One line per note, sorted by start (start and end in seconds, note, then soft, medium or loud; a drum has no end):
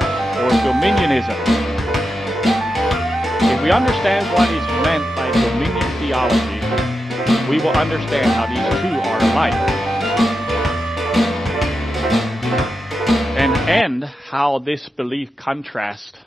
0.01 0.48 G1 medium
0.01 0.33 G3 medium
0.01 0.33 D4 medium
0.01 0.33 F4 loud
0.01 0.32 B4 medium
0.01 0.20 E5 loud
0.01 kick loud
0.01 ride medium
0.19 0.34 G5 medium
0.33 0.38 A4 soft
0.33 0.38 B4 medium
0.33 0.50 E5 loud
0.33 muted overdriven electric guitar stroke soft
0.33 ride medium
0.42 0.50 F4 medium
0.42 0.50 A4 medium
0.42 0.50 B4 medium
0.49 0.81 D2 medium
0.49 1.44 G5 loud
0.49 muted overdriven electric guitar stroke soft
0.49 snare loud
0.49 ride medium
0.82 0.97 E2 medium
0.82 0.96 G3 medium
0.82 0.97 D4 medium
0.82 0.97 F4 medium
0.82 0.86 A4 soft
0.82 0.97 B4 medium
0.82 0.87 B4 soft
0.82 ride medium
0.90 0.98 F4 medium
0.90 0.98 A4 medium
0.90 0.99 B4 medium
0.97 1.44 F2 medium
0.97 muted overdriven electric guitar stroke soft
0.97 kick loud
0.97 ride medium
1.30 1.34 A4 medium
1.30 1.35 B4 medium
1.30 muted overdriven electric guitar stroke soft
1.30 ride medium
1.38 1.46 F4 medium
1.38 1.47 A4 medium
1.38 1.47 B4 medium
1.45 1.93 D2 medium
1.45 1.78 G3 medium
1.45 1.78 D4 medium
1.45 1.78 F4 medium
1.45 1.77 B4 medium
1.45 snare loud
1.45 ride medium
1.78 1.83 A4 medium
1.78 1.83 B4 medium
1.78 muted overdriven electric guitar stroke medium
1.78 kick medium
1.78 ride medium
1.87 1.95 F4 medium
1.87 1.95 A4 medium
1.87 1.95 B4 medium
1.94 2.41 G1 medium
1.94 2.27 G3 medium
1.94 2.26 D4 medium
1.94 2.26 F4 medium
1.94 2.26 B4 medium
1.94 kick loud
1.94 ride medium
2.26 2.31 A4 medium
2.26 2.31 B4 medium
2.26 muted overdriven electric guitar stroke soft
2.26 ride medium
2.34 2.43 F4 medium
2.34 2.43 A4 medium
2.34 2.43 B4 medium
2.43 2.74 G1 medium
2.43 2.59 G5 loud
2.43 muted overdriven electric guitar stroke soft
2.43 snare loud
2.43 ride medium
2.60 2.78 A5 loud
2.75 2.91 D2 medium
2.75 2.90 G3 medium
2.75 2.90 D4 medium
2.75 2.90 F4 medium
2.75 2.79 A4 soft
2.75 2.91 B4 medium
2.75 2.80 B4 soft
2.75 2.91 G5 medium
2.75 ride medium
2.83 2.91 F4 medium
2.83 2.92 A4 medium
2.83 2.92 B4 medium
2.91 3.38 E2 medium
2.91 3.08 F5 loud
2.91 muted overdriven electric guitar stroke medium
2.91 kick loud
2.91 ride medium
3.09 3.24 G5 loud
3.23 3.27 A4 soft
3.23 3.28 B4 soft
3.23 3.40 A5 medium
3.23 muted overdriven electric guitar stroke medium
3.23 ride medium
3.31 3.39 F4 medium
3.31 3.40 A4 medium
3.31 3.40 B4 medium
3.39 3.86 F2 loud
3.39 3.72 G3 medium
3.39 3.71 D4 medium
3.39 3.71 F4 medium
3.39 3.71 B4 loud
3.39 3.56 G5 loud
3.39 snare loud
3.39 ride medium
3.57 3.75 F5 medium
3.72 3.76 A4 soft
3.72 3.77 B4 soft
3.72 3.88 G5 loud
3.72 muted overdriven electric guitar stroke soft
3.72 kick medium
3.72 ride medium
3.80 3.88 F4 medium
3.80 3.89 A4 medium
3.80 3.89 B4 medium
3.88 4.35 G1 medium
3.88 4.20 G3 medium
3.88 4.20 D4 medium
3.88 4.20 F4 medium
3.88 4.19 A#4 medium
3.88 4.05 A5 medium
3.88 kick loud
3.88 ride medium
4.06 4.22 G5 medium
4.20 4.25 A4 soft
4.20 4.25 A#4 medium
4.20 4.39 F5 loud
4.20 muted overdriven electric guitar stroke soft
4.20 snare soft
4.20 ride medium
4.28 4.36 F4 medium
4.28 4.37 A4 medium
4.28 4.37 A#4 medium
4.36 4.68 D2 medium
4.36 5.78 D5 loud
4.36 muted overdriven electric guitar stroke soft
4.36 snare loud
4.36 ride medium
4.68 4.84 E2 medium
4.68 4.83 G3 medium
4.68 4.84 D4 medium
4.68 4.84 F4 medium
4.68 4.73 A4 soft
4.68 4.84 A#4 loud
4.68 4.74 A#4 soft
4.68 ride medium
4.77 4.85 F4 medium
4.77 4.85 A4 medium
4.77 4.86 C5 medium
4.84 5.31 F2 medium
4.84 muted overdriven electric guitar stroke medium
4.84 kick loud
4.84 ride medium
5.16 5.21 A4 medium
5.16 5.22 A#4 medium
5.16 muted overdriven electric guitar stroke medium
5.16 ride medium
5.26 5.33 F4 medium
5.26 5.34 A4 medium
5.26 5.34 C5 medium
5.32 5.80 C2 loud
5.32 5.65 G3 medium
5.32 5.65 D4 medium
5.32 5.65 F4 loud
5.32 5.64 A#4 loud
5.32 snare loud
5.32 ride medium
5.65 5.70 A4 medium
5.65 5.70 A#4 medium
5.65 muted overdriven electric guitar stroke medium
5.65 kick medium
5.65 ride medium
5.74 5.82 F4 medium
5.74 5.82 A4 medium
5.74 5.82 A#4 medium
5.81 6.28 D2 loud
5.81 6.13 D3 medium
5.81 6.13 A3 medium
5.81 6.12 C4 loud
5.81 6.12 F#4 medium
5.81 kick loud
5.81 ride medium
6.13 6.18 F#4 medium
6.13 6.18 C5 medium
6.13 muted overdriven electric guitar stroke soft
6.13 ride medium
6.21 6.29 E4 medium
6.21 6.30 F#4 medium
6.21 6.30 C5 medium
6.29 6.61 D2 medium
6.29 muted overdriven electric guitar stroke medium
6.29 snare loud
6.29 ride medium
6.61 6.77 A2 medium
6.61 6.77 D3 medium
6.61 6.77 A3 medium
6.61 6.77 C4 loud
6.61 6.77 F#4 medium
6.61 6.66 F#4 medium
6.61 6.67 C5 medium
6.61 ride medium
6.70 6.78 E4 medium
6.70 6.79 F#4 medium
6.70 6.79 C5 medium
6.78 7.25 B2 medium
6.78 muted overdriven electric guitar stroke soft
6.78 kick loud
6.78 ride medium
7.10 7.14 F#4 medium
7.10 7.15 B4 medium
7.10 muted overdriven electric guitar stroke medium
7.10 ride medium
7.18 7.26 E4 medium
7.18 7.26 F#4 medium
7.18 7.27 C5 medium
7.26 7.73 C3 medium
7.26 7.58 D3 medium
7.26 7.58 A3 medium
7.26 7.57 C4 loud
7.26 7.57 F#4 loud
7.26 snare loud
7.26 ride medium
7.58 7.63 F#4 medium
7.58 7.63 C5 medium
7.58 muted overdriven electric guitar stroke soft
7.58 ride medium
7.66 7.75 E4 medium
7.66 7.75 F#4 medium
7.66 7.75 C5 medium
7.74 8.21 A1 medium
7.74 8.07 A2 medium
7.74 8.06 G3 medium
7.74 8.06 C#4 medium
7.74 8.05 E4 medium
7.74 kick loud
7.74 ride medium
8.06 8.11 G4 soft
8.06 8.11 B4 medium
8.06 muted overdriven electric guitar stroke soft
8.06 snare soft
8.06 ride medium
8.14 8.23 C#4 medium
8.14 8.23 G4 medium
8.14 8.24 B4 medium
8.22 8.54 E2 medium
8.22 8.42 G5 loud
8.22 muted overdriven electric guitar stroke soft
8.22 snare loud
8.22 ride medium
8.41 8.56 A5 loud
8.55 8.71 F#2 medium
8.55 8.70 A2 medium
8.55 8.71 G3 medium
8.55 8.71 C#4 medium
8.55 8.71 E4 medium
8.55 8.60 G4 soft
8.55 8.60 C#5 soft
8.55 8.72 G5 loud
8.55 ride medium
8.64 8.72 C#4 medium
8.64 8.72 G4 medium
8.64 8.73 B4 medium
8.71 9.18 G2 medium
8.71 8.88 F5 loud
8.71 muted overdriven electric guitar stroke soft
8.71 kick loud
8.71 ride medium
8.89 9.04 G5 loud
9.04 9.08 G4 soft
9.04 9.08 A4 medium
9.04 9.22 A5 loud
9.04 muted overdriven electric guitar stroke soft
9.04 ride medium
9.12 9.20 C#4 medium
9.12 9.20 G4 medium
9.12 9.21 B4 medium
9.19 9.66 E2 loud
9.19 9.52 A2 medium
9.19 9.52 G3 medium
9.19 9.51 C#4 medium
9.19 9.51 E4 medium
9.19 9.36 G5 loud
9.19 snare loud
9.19 ride medium
9.37 9.55 F5 medium
9.51 9.56 G4 soft
9.51 9.57 B4 soft
9.51 9.71 G5 loud
9.51 muted overdriven electric guitar stroke medium
9.51 kick medium
9.51 ride medium
9.60 9.68 C#4 medium
9.60 9.68 G4 medium
9.60 9.69 B4 medium
9.68 10.15 G1 loud
9.68 10.00 G3 medium
9.68 10.00 D4 medium
9.68 10.00 F4 loud
9.68 9.99 B4 loud
9.68 9.84 A5 medium
9.68 kick loud
9.68 ride medium
9.86 10.01 G5 medium
10.00 10.04 A4 soft
10.00 10.05 B4 medium
10.00 10.20 F5 loud
10.00 muted overdriven electric guitar stroke soft
10.00 snare soft
10.00 ride medium
10.08 10.17 F4 medium
10.08 10.17 A4 medium
10.08 10.17 B4 medium
10.16 10.48 G1 medium
10.16 11.59 D5 loud
10.16 muted overdriven electric guitar stroke soft
10.16 snare loud
10.16 ride medium
10.48 10.64 D2 medium
10.48 10.63 G3 medium
10.48 10.64 D4 medium
10.48 10.64 F4 medium
10.48 10.53 A4 soft
10.48 10.64 B4 loud
10.48 10.54 B4 soft
10.48 ride medium
10.56 10.65 F4 medium
10.56 10.65 A4 medium
10.56 10.65 B4 medium
10.64 11.12 E2 medium
10.64 muted overdriven electric guitar stroke soft
10.64 kick loud
10.64 ride medium
10.97 11.01 A4 medium
10.97 11.02 B4 medium
10.97 muted overdriven electric guitar stroke medium
10.97 ride medium
11.05 11.13 F4 medium
11.05 11.14 A4 medium
11.05 11.14 D5 medium
11.13 11.60 F2 loud
11.13 11.46 G3 medium
11.13 11.45 D4 medium
11.13 11.45 F4 medium
11.13 11.44 B4 medium
11.13 snare loud
11.13 ride loud
11.46 11.50 A4 medium
11.46 11.51 B4 medium
11.46 muted overdriven electric guitar stroke medium
11.46 kick medium
11.46 ride medium
11.54 11.62 F4 medium
11.54 11.62 A4 medium
11.54 11.62 D5 medium
11.61 12.09 D2 loud
11.61 11.94 D3 medium
11.61 11.93 A3 loud
11.61 11.93 C4 medium
11.61 11.92 F#4 medium
11.61 kick loud
11.61 ride loud
11.94 11.98 F#4 medium
11.94 11.99 C5 medium
11.94 muted overdriven electric guitar stroke medium
11.94 snare soft
11.94 ride medium
12.03 12.11 E4 medium
12.03 12.11 F#4 medium
12.03 12.11 C5 medium
12.10 12.41 A2 loud
12.10 muted overdriven electric guitar stroke medium
12.10 snare loud
12.10 ride medium
12.42 12.60 B2 medium
12.42 12.59 D3 medium
12.42 12.59 A3 medium
12.42 12.59 C4 loud
12.42 12.59 F#4 loud
12.42 12.47 F#4 medium
12.42 12.48 A4 medium
12.42 ride medium
12.51 12.59 E4 medium
12.51 12.59 F#4 medium
12.51 12.59 C5 medium
12.58 13.05 G1 medium
12.58 muted overdriven electric guitar stroke medium
12.58 kick loud
12.58 ride medium
12.91 12.95 A4 medium
12.91 12.96 B4 medium
12.91 muted overdriven electric guitar stroke soft
12.91 ride medium
12.99 13.07 F4 medium
12.99 13.08 A4 medium
12.99 13.08 B4 medium
13.06 13.54 D2 loud
13.06 13.40 G3 medium
13.06 13.39 D4 medium
13.06 13.39 F4 medium
13.06 13.38 B4 loud
13.06 snare loud
13.06 ride medium
13.39 13.44 A4 soft
13.39 13.44 B4 medium
13.39 13.58 B5 loud
13.39 muted overdriven electric guitar stroke medium
13.39 kick medium
13.39 ride medium
13.47 13.56 F4 medium
13.47 13.56 A4 medium
13.47 13.56 B4 medium
13.55 13.81 A1 loud
13.55 13.81 A2 medium
13.55 13.81 G3 medium
13.55 13.81 C#4 medium
13.55 13.81 E4 medium
13.55 13.74 F#5 medium
13.55 kick loud
13.55 ride medium
13.73 13.81 A5 medium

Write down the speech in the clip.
or dominionism. If we understand what is meant by dominion theology, we will understand how these two are alike. And, and how this belief contrasts